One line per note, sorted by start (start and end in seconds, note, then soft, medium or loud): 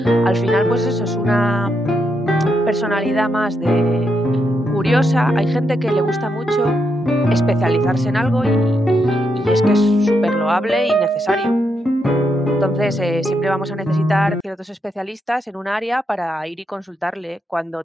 0.05 1.23 A#2 medium
0.05 0.65 F3 soft
0.05 1.65 D4 soft
0.05 1.07 F4 soft
0.05 0.47 A#4 loud
0.48 1.67 A4 loud
0.65 2.45 F3 medium
1.07 1.26 F4 soft
1.24 2.42 A#2 medium
1.24 1.85 F4 medium
1.66 2.42 D4 soft
1.85 2.26 D3 medium
1.85 2.46 F4 medium
2.26 2.45 D#3 medium
2.26 2.46 G4 medium
2.45 3.65 F3 medium
2.45 3.65 G#4 medium
2.87 3.63 D#4 soft
3.05 3.62 C4 medium
3.65 4.82 A#2 medium
3.65 7.23 F3 soft
3.65 4.83 D4 medium
3.65 4.83 F4 medium
3.65 4.06 G#4 medium
4.07 4.83 G#4 soft
4.25 4.66 C3 medium
4.66 4.85 D3 medium
4.85 6.64 D#3 medium
4.85 5.26 C4 soft
4.85 5.26 F4 soft
4.85 5.27 A#4 soft
5.27 7.22 C4 soft
5.27 6.65 F4 soft
5.27 5.87 A#4 soft
5.88 6.05 G#4 medium
6.08 6.47 G4 medium
6.48 6.65 G#4 medium
6.65 7.05 D3 medium
6.65 7.07 F4 medium
7.06 7.24 C3 medium
7.06 7.25 D4 medium
7.24 8.24 A#2 medium
7.24 8.44 F3 soft
7.24 7.67 D#4 medium
7.66 7.84 G#4 medium
7.83 8.25 C3 medium
8.25 8.43 A#2 medium
8.44 9.03 A2 medium
8.44 9.62 A3 soft
8.44 9.62 C#4 soft
8.44 8.86 D#4 soft
8.44 9.05 A4 soft
8.87 9.05 F#4 medium
9.04 9.44 B2 medium
9.08 9.47 G4 medium
9.45 9.64 A2 medium
9.45 9.65 A4 loud
9.63 12.09 G#3 medium
9.63 11.44 C4 soft
9.63 12.02 D#4 medium
9.63 10.07 G#4 medium
10.07 10.25 A#4 medium
10.28 10.67 C5 medium
10.69 10.86 D5 medium
10.89 11.28 D#5 loud
11.29 11.46 G4 medium
11.44 11.85 A#3 medium
11.86 12.04 C4 medium
12.04 14.40 C#3 medium
12.04 14.27 F3 medium
12.04 12.45 D4 medium
12.04 12.46 G#4 medium
12.04 12.47 B4 medium
12.46 14.40 D4 soft
12.46 13.25 G#4 medium
12.46 14.40 B4 medium
13.25 14.40 G#4 medium
13.86 14.27 D#3 medium
14.27 14.40 F3 medium